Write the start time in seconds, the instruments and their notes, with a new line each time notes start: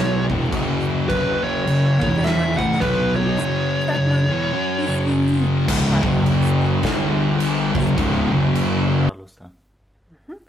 Already playing: fingered electric bass B1, distorted electric guitar B2 F#3 B3, lead electric guitar C#5
0.30 fingered electric bass E1, distorted electric guitar E2 B2 E3, kick
0.52 fingered electric bass F#1, distorted electric guitar F#2 C#3 F#3, kick, crash
1.09 fingered electric bass F#1, distorted electric guitar F#2 C#3 F#3, lead electric guitar B4, kick, crash
1.44 lead electric guitar C#5
1.67 fingered electric bass F#1, distorted electric guitar F#2 C#3, crash
2.01 fingered electric bass E1, distorted electric guitar E2 B2 E3, kick
2.24 lead electric guitar E5, snare, crash
2.57 fingered electric bass A1, distorted electric guitar A2 E3 A3, lead electric guitar F#5, kick
2.72 snare
2.80 fingered electric bass B1, distorted electric guitar B2 F#3 B3, lead electric guitar B4, kick, crash
3.16 lead electric guitar C#5
3.39 distorted electric guitar F#2 C#3 F#3
3.96 distorted electric guitar F#2 C#3
4.29 distorted electric guitar E2 B2 E3
4.53 distorted electric guitar F#3 C#4 F#4
4.87 distorted electric guitar F#2 C#3 F#3
5.68 fingered electric bass C#1, distorted electric guitar C#2 G#2 C#3, kick, crash
6.02 fingered electric bass F#1, distorted electric guitar F#2 C#3 F#3, kick
6.26 crash
6.83 fingered electric bass G1, distorted electric guitar G2 D3 G3, kick, snare, crash
7.40 crash
7.75 fingered electric bass F#1, distorted electric guitar F#2 C#3 F#3, kick
7.98 fingered electric bass C#1, distorted electric guitar C#2 G#2 C#3, kick, crash
8.31 fingered electric bass F#1, distorted electric guitar F#2 C#3 F#3
8.55 crash